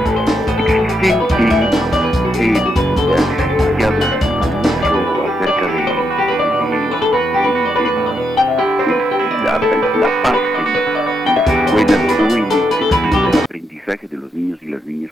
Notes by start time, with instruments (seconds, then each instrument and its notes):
Already playing: clean electric guitar A2
0.05 fingered electric bass A1, clean electric guitar E3 A4, kick, closed hi-hat
0.16 clean electric guitar C5
0.27 clean electric guitar G3, snare, closed hi-hat
0.37 clean electric guitar A4
0.47 fingered electric bass A1, clean electric guitar B3 C5, kick, closed hi-hat
0.58 clean electric guitar A4
0.68 fingered electric bass A1, clean electric guitar E3, kick, closed hi-hat
0.79 clean electric guitar F#4
0.89 clean electric guitar G3 G4, closed hi-hat
1.10 clean electric guitar B3 E5, closed hi-hat
1.20 clean electric guitar B4
1.29 fingered electric bass E1, clean electric guitar E2 E3 G3 D4 G4 D5, kick, closed hi-hat
1.50 fingered electric bass E1, clean electric guitar E3 E5, kick, snare, closed hi-hat
1.61 clean electric guitar D5
1.72 fingered electric bass E1, clean electric guitar G3, snare, closed hi-hat
1.82 clean electric guitar B4
1.92 fingered electric bass E2, clean electric guitar D4 D5, kick, snare, closed hi-hat
2.03 clean electric guitar B4
2.13 fingered electric bass B1, kick, closed hi-hat
2.25 clean electric guitar F#4
2.34 clean electric guitar G4, closed hi-hat
2.55 clean electric guitar E2 D5, closed hi-hat
2.66 clean electric guitar F#4
2.76 fingered electric bass F#1, clean electric guitar F#2 B4, kick, closed hi-hat
2.97 fingered electric bass F#1, clean electric guitar D3 A4, kick, closed hi-hat
3.08 clean electric guitar C5
3.17 clean electric guitar G3, snare, closed hi-hat
3.28 clean electric guitar A3 A4
3.38 fingered electric bass F#1, clean electric guitar C4 C5, kick, closed hi-hat
3.49 clean electric guitar A4
3.59 fingered electric bass F#1, clean electric guitar D3, kick, closed hi-hat
3.70 clean electric guitar F#4
3.80 clean electric guitar G3 A4, closed hi-hat
3.91 clean electric guitar A3
4.01 clean electric guitar C4 F#5, closed hi-hat
4.12 clean electric guitar C5
4.21 fingered electric bass E1, clean electric guitar E2 D5, kick, closed hi-hat
4.42 fingered electric bass E1, clean electric guitar E3 E5, kick, closed hi-hat
4.52 clean electric guitar D5
4.64 fingered electric bass E1, clean electric guitar G3, snare, closed hi-hat
4.74 clean electric guitar B4
4.83 fingered electric bass E2, clean electric guitar D4 D5, kick, closed hi-hat
4.94 clean electric guitar B4
5.07 clean electric guitar E3
5.15 clean electric guitar F#4
5.26 clean electric guitar G3 G4
5.47 clean electric guitar D4 D5
5.56 clean electric guitar F#4
5.67 clean electric guitar E2 E4 G4
5.78 clean electric guitar F#4
5.87 clean electric guitar G3 C5
5.97 clean electric guitar B4
6.10 clean electric guitar F#4
6.18 clean electric guitar G4
6.28 clean electric guitar D4 B4
6.39 clean electric guitar D5
6.51 clean electric guitar B2
6.61 clean electric guitar B4
6.71 clean electric guitar D4 A4
6.91 clean electric guitar E3 B4
7.02 clean electric guitar A4
7.13 clean electric guitar E2 F#4 B4
7.34 clean electric guitar G3 G4
7.44 clean electric guitar B4
7.55 clean electric guitar F#4
7.65 clean electric guitar D5
7.76 clean electric guitar D4 B4
7.85 clean electric guitar B4
7.96 clean electric guitar A2
8.06 clean electric guitar D5
8.17 clean electric guitar B2 B4
8.37 clean electric guitar C3 G5
8.48 clean electric guitar E5
8.58 clean electric guitar D3 E4 G4
8.79 clean electric guitar C4 C5
8.90 clean electric guitar B4
8.99 clean electric guitar E4
9.11 clean electric guitar G4
9.20 clean electric guitar E4 B4
9.31 clean electric guitar D5
9.41 clean electric guitar A2
9.52 clean electric guitar B4
9.62 clean electric guitar E4 A4
9.82 clean electric guitar G3 B4
9.94 clean electric guitar A4
10.03 clean electric guitar D3 G3 B3 F#4 B4
10.24 clean electric guitar B3 G4
10.34 clean electric guitar B4
10.45 clean electric guitar F#4
10.55 clean electric guitar D5
10.64 clean electric guitar F#4 B4
10.75 clean electric guitar B4
10.86 clean electric guitar D3
10.95 clean electric guitar D5
11.06 clean electric guitar F#4 B4
11.27 clean electric guitar G3 G5
11.36 clean electric guitar E5
11.46 clean electric guitar E2 E3 G3 D4 F#4 G4, fingered electric bass E2, kick, closed hi-hat
11.67 clean electric guitar G3 C5, closed hi-hat
11.78 clean electric guitar B4
11.88 clean electric guitar F#4, snare, closed hi-hat
11.98 clean electric guitar G4
12.08 clean electric guitar D4 B4, snare, closed hi-hat
12.19 clean electric guitar D5
12.30 clean electric guitar B2, closed hi-hat
12.40 clean electric guitar B4
12.50 clean electric guitar D4 A4, snare, closed hi-hat
12.71 clean electric guitar E3 B4, closed hi-hat
12.81 clean electric guitar A4
12.91 fingered electric bass E2, clean electric guitar E2 E4 B4, kick, closed hi-hat
13.04 clean electric guitar F#4
13.12 fingered electric bass B1, clean electric guitar G3 G4, kick, closed hi-hat
13.24 clean electric guitar B4
13.33 fingered electric bass E2, clean electric guitar F#4, snare, closed hi-hat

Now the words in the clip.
Existen, eh, eh, se ha estudiado mucho acerca de, el, la, paz en, en las escuelas o en el sentido del aprendizaje de los niños y las niñas,